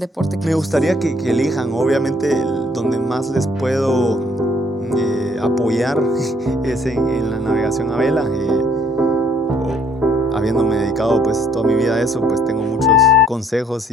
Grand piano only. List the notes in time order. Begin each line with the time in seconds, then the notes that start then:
0.20 G2
0.74 C4 E4 G4
1.28 C4 E4 G4
1.80 C4 E4 G4
2.30 C4 E4 G4
2.84 C4 E4 G4
3.36 G2
3.87 B3 F4 G4
4.38 B3 F4 G4
4.91 B3 F4 G4
5.43 B3 F4 G4
5.95 B3 F4 G4
6.45 C2
6.96 C4 E4 G4
7.48 C4 E4 G4
7.98 C4 E4 G4
8.49 C4 E4 G4
8.98 C4 E4 G4
9.49 C2
10.02 C4 E4 G4
10.55 C4 E4 G4
11.09 C4 E4 G4
11.63 C4 E4 G4
12.22 C4 E4 G4
12.79 C2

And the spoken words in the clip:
deporte que Me gustaría que, que, elijan, obviamente, donde más les puedo eh, apoyar es en, en, la navegación a vela. Eh, o, habiéndome dedicado pues toda mi vida a eso, pues tengo muchos consejos